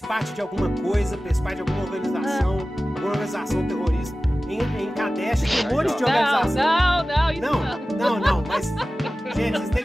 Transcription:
Already playing: analog synth pad A4 F#5 B5
0.03 clean electric guitar B3 F#4 B4, closed hi-hat
0.21 snare, closed hi-hat
0.40 closed hi-hat
0.56 fretless electric bass G1, fm electric piano A3 B3 D4 F#4, clean electric guitar B3 F#4 A4, closed hi-hat
0.77 closed hi-hat
0.94 kick, closed hi-hat
1.13 snare, closed hi-hat
1.31 fretless electric bass G1, kick
1.50 muted fretless electric bass stroke, closed hi-hat
1.67 fretless electric bass G1, clean electric guitar B3 F#4 A4, snare, closed hi-hat
1.87 closed hi-hat
2.03 fm electric piano A3 B3 D4 F#4, closed hi-hat
2.24 closed hi-hat
2.40 fretless electric bass G1, muted clean electric guitar stroke, kick, closed hi-hat
2.59 muted clean electric guitar stroke, closed hi-hat
2.77 fretless electric bass D2, muted clean electric guitar stroke, closed hi-hat
2.96 clean electric guitar B3 F#4 A4, snare, closed hi-hat
3.14 snare, closed hi-hat
3.33 closed hi-hat
3.49 fretless electric bass G1, fm electric piano A3 B3 D4 F#4, clean electric guitar B3 F#4 B4, closed hi-hat
3.70 closed hi-hat
3.87 kick, closed hi-hat
4.06 closed hi-hat
4.24 fretless electric bass G1, kick
4.42 muted fretless electric bass stroke, closed hi-hat
4.60 fretless electric bass G1, clean electric guitar B3 F#4 B4, snare, closed hi-hat
4.79 closed hi-hat
4.95 fm electric piano A3 D#4 G4 D5, clean electric guitar C4 D#4 A4, analog synth pad A5, closed hi-hat
5.16 closed hi-hat
5.33 fretless electric bass C2, kick, closed hi-hat
5.52 muted clean electric guitar stroke, closed hi-hat
5.70 fretless electric bass A1, muted clean electric guitar stroke, closed hi-hat
5.89 clean electric guitar C4 D#4 A4, closed hi-hat
6.06 snare, closed hi-hat
6.26 closed hi-hat
6.42 fretless electric bass C2, fm electric piano A3 D#4 G4 D5, clean electric guitar C4 D#4 A4, closed hi-hat
6.62 closed hi-hat
6.80 kick, closed hi-hat
6.99 snare, closed hi-hat
7.16 fretless electric bass C2, kick
7.35 muted fretless electric bass stroke, closed hi-hat
7.53 fretless electric bass C2, clean electric guitar C4 D#4 A4, snare, closed hi-hat
7.72 closed hi-hat
7.88 fm electric piano G3 A3 D#4 D5, closed hi-hat
8.09 closed hi-hat
8.26 fretless electric bass C2, muted clean electric guitar stroke, kick, closed hi-hat
8.45 muted clean electric guitar stroke, closed hi-hat
8.63 fretless electric bass A1, muted clean electric guitar stroke, closed hi-hat
8.81 clean electric guitar C4 D#4 F#4, snare, closed hi-hat
9.00 snare, closed hi-hat
9.19 closed hi-hat
9.34 fretless electric bass C2, fm electric piano G3 A3 D#4 D5, clean electric guitar C4 D#4 A4, closed hi-hat
9.56 closed hi-hat
9.72 kick, closed hi-hat

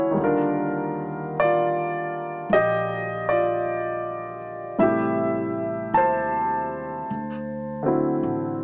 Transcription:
Already playing: upright bass E2, grand piano D3 G#3 C#4 E4 F#4 C#5
0.11 grand piano D#3 G3
0.17 upright bass D#2, grand piano D3
0.22 grand piano D4 F4 A#4
1.40 grand piano F4 D5
2.50 upright bass A#1, grand piano D#5
2.54 grand piano G4
3.29 grand piano F4 D5
4.78 upright bass A1, grand piano C3 G3 A3 E4 E5
4.83 grand piano G4
5.94 upright bass D#2, grand piano C5 A5
7.10 upright bass D2
7.83 grand piano D3 F#3 C4
7.88 grand piano E4
8.23 upright bass A1

